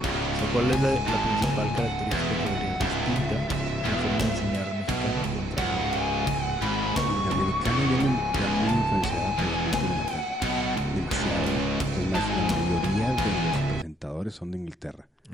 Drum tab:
CC |xxxxxxxx|xxxxxxxx|xxxxxxxx|xxxxxxxx|
SD |----o---|----o---|----o---|----o---|
BD |o-o-o-o-|o-o-o-o-|o-o-o-o-|o-o-o-o-|

CC |xxxxxxxx|
SD |----o---|
BD |o-o-o-o-|